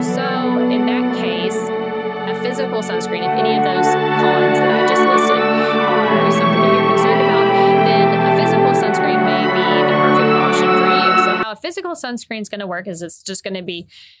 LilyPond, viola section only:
\new Staff \with { instrumentName = "Viola section" } { \time 3/4 \key d \major \tempo 4 = 64 << { a'8 a'4 a'4 a'8 | a2.~ | a2. | fis2. | } \\ { r2. | fis'2. | g'2. | fis'2. | } >> }